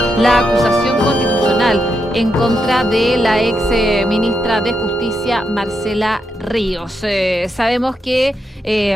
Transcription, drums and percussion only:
0.39 frame drum medium
0.59 frame drum medium
0.80 frame drum medium
1.01 frame drum medium
1.66 frame drum medium
1.89 frame drum medium
2.11 frame drum soft
2.34 frame drum medium

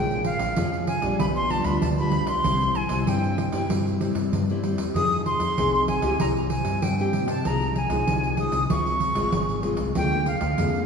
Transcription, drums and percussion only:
0.11 pandeiro soft
0.25 pandeiro medium
0.39 pandeiro medium
0.56 pandeiro medium
0.73 pandeiro soft
0.87 pandeiro medium
1.02 pandeiro medium
1.20 pandeiro medium
1.36 pandeiro soft
1.50 pandeiro medium
1.64 pandeiro medium
1.82 pandeiro medium
1.98 pandeiro soft
2.12 pandeiro medium
2.27 pandeiro medium
2.44 pandeiro medium
2.61 pandeiro soft
2.75 pandeiro medium
2.89 pandeiro medium
3.07 pandeiro medium
3.24 pandeiro soft
3.38 pandeiro medium
3.52 pandeiro medium
3.70 pandeiro medium
3.87 pandeiro soft
4.01 pandeiro medium
4.15 pandeiro medium
4.33 pandeiro medium
4.50 pandeiro soft
4.63 pandeiro medium
4.78 pandeiro medium
4.96 pandeiro medium
5.12 pandeiro soft
5.26 pandeiro medium
5.40 pandeiro medium
5.58 pandeiro medium
5.75 pandeiro soft
5.88 pandeiro medium
6.02 pandeiro medium
6.20 pandeiro medium
6.36 pandeiro soft
6.50 pandeiro medium
6.65 pandeiro medium
6.82 pandeiro medium
6.99 pandeiro soft
7.13 pandeiro medium
7.28 pandeiro medium
7.45 pandeiro medium
7.61 pandeiro soft
7.76 pandeiro medium
7.90 pandeiro medium
8.07 pandeiro medium
8.24 pandeiro soft
8.37 pandeiro medium
8.52 pandeiro medium
8.70 pandeiro medium
8.86 pandeiro soft
9.00 pandeiro medium
9.15 pandeiro medium
9.32 pandeiro medium
9.49 pandeiro soft
9.63 pandeiro medium
9.77 pandeiro medium
9.95 pandeiro medium
10.12 pandeiro soft
10.26 pandeiro medium
10.41 pandeiro medium
10.58 pandeiro medium
10.74 pandeiro soft

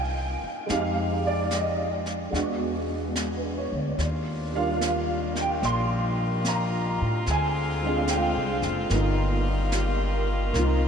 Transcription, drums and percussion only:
0.69 brush sweep soft
0.69 snare soft
1.51 snare soft
1.51 hi-hat pedal soft
2.06 snare soft
2.34 brush sweep soft
2.34 snare soft
3.16 snare soft
3.16 hi-hat pedal soft
3.99 brush sweep soft
3.99 snare soft
4.81 snare soft
4.81 hi-hat pedal soft
5.35 snare soft
5.63 brush sweep soft
5.63 snare soft
6.45 snare soft
6.45 hi-hat pedal soft
7.26 brush sweep soft
7.26 snare soft
8.08 snare soft
8.08 hi-hat pedal medium
8.62 snare soft
8.90 brush sweep soft
8.90 snare soft
9.72 snare soft
9.72 hi-hat pedal soft
10.54 brush sweep soft
10.54 snare soft

